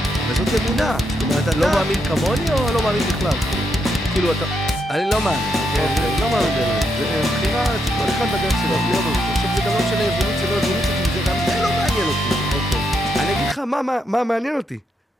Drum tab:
CC |----------------|----------------|------------x---|x---------------|
HH |o---o---o---o---|o---o---o---o---|o---o---o-------|--o-o-o-o-o-o-o-|
SD |----o-------o---|----o-------o---|----o-----------|--o-o------oo---|
BD |oo-o-ooo-ooo--oo|o-oo-oooooo--ooo|oo-o-ooo----o---|o-----o-o-o-----|

CC |----------------|----------------|----------------|x---------------|
HH |o-o-o-o-o-o-o-o-|o-o-o-o-o-o-o-o-|o-o-o-o-o-o-o-o-|--o-o-o-o-o-o-o-|
SD |----o------oo---|--o-o------oo---|----o------oo---|--o-o------oo---|
BD |o-----o-o-o-----|o-----o-o-o-----|o-----o-o-o-----|o-----o-o-o-----|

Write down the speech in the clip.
אבל זאת אמונה, זאת אומרת, אתה... לא מאמין כמוני או לא מאמין בכלל? כאילו, כאילו אתה... אני לא מאמין, אוקיי? אוקיי, זה- לא מאמין אוקיי. באלוהים. זה בחירה, כל אחד בדרך שלו, אני אוקיי. לא מאמין. עכשיו, זה גם לא משנה אבולוציה, לא אבולוציה, כי זה גם זה לא מעניין אותי. אוקיי. אני אגיד לך מה, מה, מה מעניין אותי.